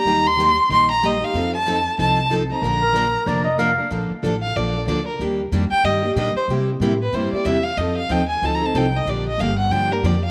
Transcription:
X:1
M:4/4
L:1/8
Q:"Swing" 1/4=186
K:Bb
V:1 name="Violin"
b c'3 c' b e f- | f a3 a2 z b- | b6 z2 | z3 f d2 d B |
z3 g e2 e c | z3 _c =c d =e f | e f g _a (3=a b a g e | d e f _g =g B d f |]
V:2 name="Clarinet"
z8 | z8 | z B3 d e f2 | z8 |
z8 | z8 | z8 | z8 |]
V:3 name="Steel-string acoustic guitar"
[E,G,B,EG] z [E,G,B,EG] z [E,G,B,EG] z [E,G,B,EG] [B,EG] | [F,CEA] z [F,CEA] z [F,CEA] z [F,CEA] [CEA] | [D,F,B,DB] z [D,F,B,DB] z [D,F,B,DB] z [D,F,B,DB] [B,DB] | [D,F,B,DA] z [D,F,B,DA] z [D,F,B,DA] [B,DA] [D,F,B,DA] z |
[E,G,B,DG] z [E,G,B,DG] z [E,G,B,DG] [B,DG] [E,G,B,DG] z | [C,G,B,=EG] z [C,G,B,EG] z [C,G,B,EG] [B,EG] [C,G,B,EG] z | [F,CEA] z [F,CEA] z [F,CEA] [CEA] [F,CEA] z | [D,F,B,DG] z [D,F,B,DG] z [D,F,B,DG] [B,DG] [D,F,B,DG] z |]
V:4 name="Steel-string acoustic guitar"
[E,G,B,EG] z [E,G,B,EG] z [E,G,B,EG] z [E,G,B,EG] z | [F,CEA] z [F,CEA] z [F,CEA] z [F,CEA] z | [D,F,B,DB] z [D,F,B,DB] z [D,F,B,DB] z [D,F,B,DB] z | [D,F,B,DA] z [D,F,B,DA] z [D,F,B,DA] z [D,F,B,DA] z |
[E,G,B,DG] z [E,G,B,DG] z [E,G,B,DG] z [E,G,B,DG] z | [C,G,B,=EG] z [C,G,B,EG] z [C,G,B,EG] z [C,G,B,EG] z | [F,CEA] z [F,CEA] z [F,CEA] z [F,CEA] z | [D,F,B,DG] z [D,F,B,DG] z [D,F,B,DG] z [D,F,B,DG] z |]
V:5 name="Upright bass" clef=bass
E,,4 B,,,4 | F,,4 C,,4 | B,,,4 F,,,4 | B,,, z A,,,2 B,,,2 D,,2 |
E,,2 F,, z G,,2 B,, z | C,2 A,,2 G,, z =E,,2 | F,,2 E,,2 D,,2 C,,2 | B,,,2 G,,,2 G,,2 F,,2 |]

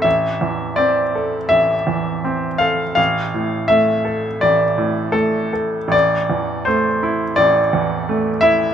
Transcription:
X:1
M:4/4
L:1/8
Q:1/4=83
K:Am
V:1 name="Grand piano"
e2 d2 e3 f | f2 e2 d2 A2 | d2 c2 d3 e |]
V:2 name="Grand piano" clef=bass
A,,, E,, C A A,,, E,, C A | A,,, A,, A, A A,,, A,, A, A | A,,, E,, A, E A,,, E,, A, E |]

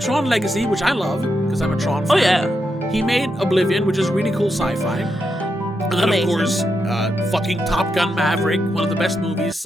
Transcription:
X:1
M:6/4
L:1/8
Q:1/4=151
K:Ador
V:1 name="Flute"
z a g z c' g z2 d' z2 e | z a g z c' g z2 d' z2 e | z g f z b f z2 d' z2 e | z g f z b f z2 d' z2 e |]
V:2 name="Marimba"
c z d g z c G z c d z c | c z d g z c G z c d z c | d z e g z d G z d e z d | d z e g z d G z d e z d |]
V:3 name="Grand piano"
A z A G z E A z C D z C | A z A G z E A z C D z C | B z B G z F B z D E z D | B z B G z F B z D E z D |]
V:4 name="Harp" clef=bass
[E,G,] D, A, C G, D, G, A, E, A, E, A, | E, D, A, C G, D, G, A, E, A, E, A, | F, E, B, D G, E, G, B, F, B, F, B, | F, E, B, D G, E, G, B, F, B, F, B, |]
V:5 name="Double bass section" clef=bass
A,,12- | A,,12 | A,,12- | A,,12 |]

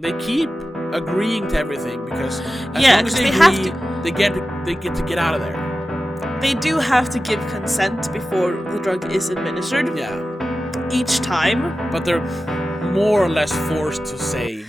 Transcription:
X:1
M:6/8
L:1/8
Q:3/8=58
K:Em
V:1 name="Grand piano" clef=bass
[E,G,B,] [E,G,B,] [E,G,B,] [E,G,B,] [E,G,B,] [E,G,B,] | [E,,C,A,B,] [E,,C,A,B,] [E,,C,A,B,] [E,,C,A,B,] [E,,C,A,B,] [E,,C,A,B,] | [E,,D,G,B,] [E,,D,G,B,] [E,,D,G,B,] [E,,D,G,B,] [E,,D,G,B,] [E,,D,G,B,] | [E,,D,A,B,] [E,,D,A,B,] [E,,D,A,B,] [E,,D,A,B,] [E,,D,A,B,] [E,,D,A,B,] |
[E,G,B,] [E,G,B,] [E,G,B,] [E,G,B,] [E,G,B,] [E,G,B,] | [E,,C,A,B,] [E,,C,A,B,] [E,,C,A,B,] [E,,C,A,B,] [E,,C,A,B,] [E,,C,A,B,] | [E,,D,G,B,] [E,,D,G,B,] [E,,D,G,B,] [E,,D,G,B,] [G,B,] [E,,D,G,B,] |]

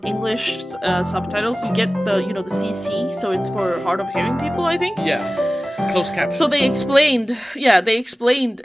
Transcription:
X:1
M:4/4
L:1/16
Q:"Swing" 1/4=146
K:C
V:1 name="Upright piano"
g2 e4 g2 a2 g4 f2 | _e2 c2 B2 A2 B3 d3 f2 | g2 e4 g2 a2 f2 g2 a2 | g2 e2 d2 e2 g2 g2 d4 |
[C,,G,,E,G,CEc]2 z12 z2 |]
V:2 name="Upright piano" clef=bass
[C,,C,]4 [E,CG]4 [F,,,F,,]4 [E,CA]4 | [^F,,,^F,,]4 [^F,CA]4 [G,,,G,,]4 [=F,DG]4 | [C,,C,]4 [E,CG]4 [F,,,F,,]4 [F,CA]4 | [G,,,G,,]4 [E,Cc]4 [G,,,G,,]4 [F,B,A]4 |
z16 |]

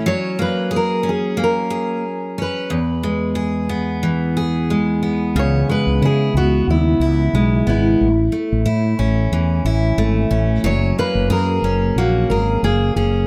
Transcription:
X:1
M:4/4
L:1/16
Q:"Swing 16ths" 1/4=91
K:F#dor
V:1 name="Steel-string acoustic guitar"
c2 B2 ^A2 G2 A6 B2- | B6 z8 z2 | c2 B2 G2 F2 E6 E2- | E6 z8 z2 |
c2 B2 ^A4 F2 A2 G2 G2 |]
V:2 name="Steel-string acoustic guitar"
F,2 ^A,2 G2 C2 A,2 G4 C2 | E,,2 G,2 G2 B,2 E,2 G2 G,2 B,2 | C,2 G,2 E2 B,4 E2 G,2 B,2 | z2 A,2 E2 C2 E,2 E2 A,2 C2 |
F,2 ^A,2 G2 C2 A,2 G2 A,2 C2 |]
V:3 name="Fretless electric bass" clef=bass
z16 | z16 | C,,2 z C,, C,2 C,,2 D,,2 C,,2 B,,,2 G,,,2 | A,,,2 z A,,, A,,2 A,,,2 E,,2 A,,,2 G,,,2 A,,,2 |
F,,,2 z F,,, F,,2 F,,,2 ^A,,,2 G,,,2 F,,,2 F,,,2 |]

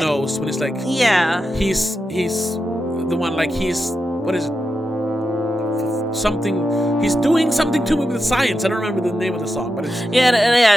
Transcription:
X:1
M:3/4
L:1/16
Q:1/4=86
K:F
V:1 name="French horn"
G4 G4 c2 z2 | A4 F4 G2 A2 | [K:Bblyd] A4 c8 | B8 B4 |
F4 F4 G4 |]
V:2 name="French horn"
E4 E6 z2 | F4 G4 F4 | [K:Bblyd] E8 D2 C2 | D4 F4 F4 |
F4 F4 D4 |]
V:3 name="French horn"
A,4 G,3 B, A,3 G, | A,3 B, C3 D C4 | [K:Bblyd] D2 C4 F2 E3 z | D6 C2 G,3 A, |
A,3 B, A,3 G, F,3 E, |]
V:4 name="French horn" clef=bass
C,8- C,2 z2 | F,,12 | [K:Bblyd] A,,12 | B,,12 |
A,,8 B,,4 |]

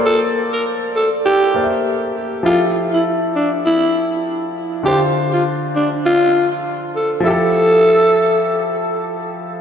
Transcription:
X:1
M:4/4
L:1/16
Q:"Swing 16ths" 1/4=100
K:F
V:1 name="Grand piano"
[B,Acd]8- [B,Acd]2 [B,Acde]6 | [F,EGA]16 | [D,DEFc]16 | [F,EGA]16 |]
V:2 name="Alto saxophone"
A z2 B z2 A z G3 z4 z | F z2 E z2 D z E3 z4 z | G z2 F z2 D z F3 z3 A z | A12 z4 |]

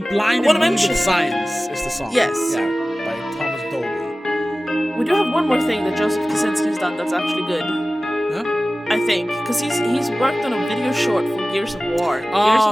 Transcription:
X:1
M:5/4
L:1/8
Q:1/4=143
K:Cphr
V:1 name="Clean electric guitar"
c z d z f z a z c z | A z B z =d z =e z A z | [K:Fdor] A z c z e z f z A z | A z c z e z f z A z |
A z B z d z f z A z | A z B z d z f z A z |]
V:2 name="String section"
[Fc]8- [Fc] z | [=EB]8- [EB] z | [K:Fdor] [EA]8- [EA]2- | [EA]8- [EA] z |
[DA]8- [DA]2- | [DA]8- [DA] z |]
V:3 name="French horn"
F F F F F F F F F z | =E E E E E E E E E z | [K:Fdor] E E E E E E E E E E | E E E E E E E E E z |
D D D D D D D D D D | D D D D D D D D D z |]
V:4 name="Marimba"
z E z D z E z c z D | z =E z =D z E z B z D | [K:Fdor] D z E z D z E z A z | D z E z D z E z A z |
D z F z D z F z B z | D z F z D z F z B z |]
V:5 name="Double bass section" clef=bass
D,,8- D,,2 | C,,8- C,,2 | [K:Fdor] F,,8- F,,2- | F,,8- F,,2 |
B,,,8- B,,,2- | B,,,8- B,,,2 |]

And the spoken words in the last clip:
blinded me mention- with science is the song. Yes. Yeah, by Thomas Dolby. We do have one more thing that Joseph Kosinski has done that's actually good. Yeah. I think because he's he's worked on a video short for Gears of War. Gears Oh,